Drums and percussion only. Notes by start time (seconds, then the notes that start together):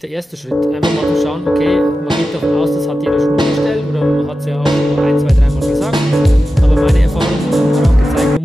0.83 snare
2.10 snare
3.38 snare
4.65 snare
5.29 kick, shaker
5.49 shaker
5.62 shaker
5.81 shaker
5.93 snare, shaker
6.13 shaker
6.25 kick, shaker
6.46 shaker
6.57 kick, shaker
6.76 shaker
6.89 kick, shaker
7.08 shaker
7.20 snare, shaker
7.40 shaker
7.52 shaker
7.73 shaker
7.84 kick, shaker
8.04 shaker
8.18 shaker